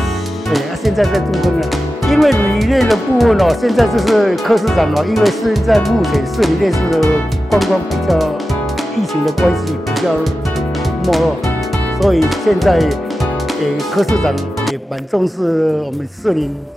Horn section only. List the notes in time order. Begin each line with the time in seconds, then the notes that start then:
Already playing: A3 E4 F#4
0.45 A3 E4 F#4
1.04 A3 E4 F#4
1.33 B3 D4 F#4
2.02 B3 D#4 A4
2.32 B3 D#4 A4
2.80 B3 D#4 A4
3.79 D4 E4 G#4
4.38 D4 E4 G#4
4.67 A3 E4 F#4
5.16 A3 E4 F#4
5.74 A3 E4 F#4
6.04 B3 D4 F#4
6.73 B3 D#4 A4
7.03 B3 D#4 A4
7.51 B3 D#4 A4
8.50 D4 E4 G#4
9.08 D4 E4 G#4
9.38 A3 E4 F#4
9.86 A3 E4 F#4
10.45 A3 E4 F#4
10.75 B3 D4 F#4
11.44 B3 D#4 A4
11.73 B3 D#4 A4
12.22 B3 D#4 A4
13.20 D4 E4 G#4
13.79 D4 E4 G#4
14.08 E4 F#4 A4
14.57 E4 F#4 A4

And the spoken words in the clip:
嘿，啊，现在在杜更啊。因为里内的部分哦，现在就是柯市长哦，因为现在目前士林夜市的观光比较疫情的关系比较没落，所以现在诶柯市长也蛮重视我们市林